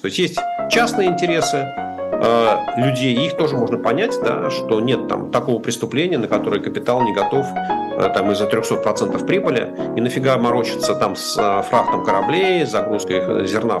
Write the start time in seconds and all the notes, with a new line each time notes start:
0.37 F5
0.58 C#2 E5
0.72 D#2 A#3 C#4 D#4 D#5
0.93 F#5
1.07 F5
1.28 D#5
1.42 F5
1.63 F#2
1.77 F#2 F#5
1.98 C#5
2.12 F#1 F3 G#3 A#3 D#4 D#5
2.47 G#5
2.68 F5
2.82 D#5
3.17 C#5
3.38 F#1 A#4
3.51 G#1 F#3 B3 C#4 A#4 B4
3.87 C#5
4.09 B4
4.21 D2 F#3 C4 E4 A4
4.43 C2 C5
4.56 C2
4.90 C#2 F3 A#3 B3 D#4
6.17 C#2
6.30 D#2 A#3 C#4 D#4
7.00 A#5
7.22 F#2 G#5
7.35 F#2 F#5
7.56 F#5
7.69 F#1 F3 G#3 A#3 D#4 G#5
7.91 C#5
8.05 F5
8.25 D#5
8.40 C#5
8.61 A#4
8.74 C#5
8.95 F#1 B4
9.08 G#1 F#3 A#3 B3 C#4
9.30 C#5
9.43 D#5
9.78 D2 F#3 C4 E4
10.00 B1
10.14 B1
10.48 C#2 F3 A#3 B3 D#4 C#5
10.69 B4
10.83 D#5
11.38 F5
11.52 F#5
11.73 C#2 A#5
11.87 D#2 A#3 C#4 D#4 B5
12.09 A#5
12.22 G#5
12.43 F#5
12.78 F#2 D#5
12.91 F#2 A#4
13.13 C#5
13.27 F#1 F3 G#3 A#3 D#4